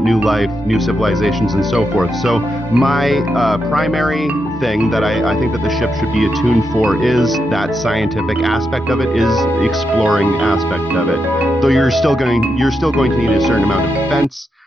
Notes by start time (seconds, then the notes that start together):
Already playing: C4 E4 G#5
0.05 A#1 C4 D4 C5 G5
0.22 D4
0.39 C4 D4 F5
0.56 D4
0.73 F3 C4 D4 G4
0.90 D4 G4
1.07 G3 D4 F4 C5
1.24 C4 D4 F5
1.42 D4
1.58 A#3 D4 G4 D5
1.75 D4 C5
1.92 D4 F4 F5
2.09 C4 D4 G5
2.26 D4
2.43 C4 D4 F5
2.60 D4
2.77 F3 C4 D4 G4
2.94 D4 G4
3.11 G3 D4 F4 C5
3.27 C4 D4 F5
3.45 D4
3.61 A#3 D4 G4 D5
3.78 D4 C5
3.95 F4 F5
4.12 D2 C#4 E4 A4 C#6
4.30 D4 E4
4.46 D4 E4 A5
4.64 E4
4.80 E3 C#4 E4 A4
4.97 E4 A4
5.14 A3 E4 D5
5.31 C#4 E4 A5
5.48 E4
5.65 C#4 E4 A4 E5
5.82 E4 D5
5.99 E4 A5
6.16 C#4 E4 C#6
6.33 D4 E4
6.50 D4 E4 A5
6.67 E4
6.83 E3 C#4 E4 A4
7.01 E4 A4
7.18 A3 E4 D5
7.34 C#4 E4 A5
7.52 E4
7.68 C#4 E4 A4 E5
7.85 E4 D5
8.02 E4 A5
8.18 E2 C#4 E4 G#4 B5
8.36 E4 G#4
8.52 E4 G#4 G#5
8.70 G#4
8.87 G#3 C#4 G#4
9.04 G#4 B4
9.21 B3 G#4 C#5
9.38 C#4 G#4 G#5
9.55 G#4
9.72 C#4 G#4 B4 E5
9.89 G#4 E5
10.06 G#4 G#5
10.22 C#4 G#4 B5
10.40 E4 G#4
10.56 E4 G#4 G#5
10.74 G#4
10.90 G#3 C#4 G#4
11.07 G#4 B4
11.24 B3 G#4 C#5
11.41 C#4 G#4 G#5
11.59 G#4
11.75 C#4 G#4 B4 E5
11.92 G#4 E5
12.09 G#4 G#5
12.26 C#2 C4 E4 G#4 C6
12.43 C#4 E4
12.60 C#4 E4 G#5
12.77 E4
12.93 E3 C4 E4 G#4
13.10 E4 G#4
13.28 G#3 E4 C#5
13.44 C4 E4 G#5
13.61 E4
13.78 C4 E4 G#4 E5
13.95 E4 C#5
14.12 E4 G#5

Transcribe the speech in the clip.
new life, new civilizations, and so forth. So my uh, primary thing that I, I think that the ship should be attuned for is that scientific aspect of it, is exploring aspect of it. Though you're still going, you're still going to need a certain amount of defense